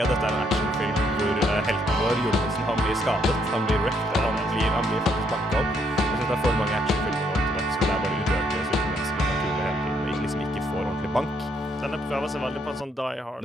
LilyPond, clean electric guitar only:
\new Staff \with { instrumentName = "Clean electric guitar" } { \time 4/4 \key d \mixolydian \tempo 4 = 131 <fis a d'>8 <a d'>8 <fis a d'>4 <fis a d'>8 <a d'>8 <fis a d'>8 <a d'>8 | <e a c'>8 <a c'>8 <e a c'>4 <e a c'>8 <a c'>8 <e a c'>8 <a c'>8 | <e a c'>8 <a c'>8 <e a c'>4 <e a c'>8 <a c'>8 <e a c'>8 <a c'>8 | <a d' fis'>8 <d' fis'>8 <a d' fis'>4 <a d' fis'>8 <d' fis'>8 <a d' fis'>8 <d' fis'>8 |
<a d' fis'>8 <d' fis'>8 <a d' fis'>4 <a d' fis'>8 <d' fis'>8 <a d' fis'>8 <d' fis'>8 | <a d' fis'>1~ | <a d' fis'>1 | }